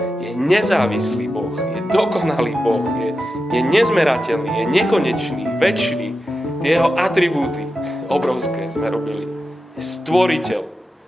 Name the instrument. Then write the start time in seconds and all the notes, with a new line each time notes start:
grand piano
0.00 F3 C#5
0.48 F#3
0.62 G#3 B4
0.79 G#2
0.94 A2 F#4
1.11 B2
1.26 C#3
1.42 D3
1.58 E3 C#5
1.74 F#3
1.90 G#3 E5
2.06 F#3
2.22 E3 F#5
2.39 D3
2.54 C#3 G#5
2.70 B2
2.86 C3 D4 A5
3.18 B5
3.35 D3
3.50 E3 A5
3.67 F#3
3.83 E3 C6
4.15 B5
4.32 D3
4.48 E3 A5
4.65 F#3
4.80 G3 D4 G5
4.97 E3
5.13 D3 F#5
5.30 C3
5.45 B2 E5
5.63 A2
5.78 B2 D5
6.27 C3
6.44 D3
6.60 E3
6.76 C3 E4 C5
7.10 E3
7.42 D3 F#5
7.76 C#3 E5
8.10 F#3
8.42 E3 C#5
8.75 D3 D4 A4
9.77 C3
10.11 B2
10.44 A2 F#5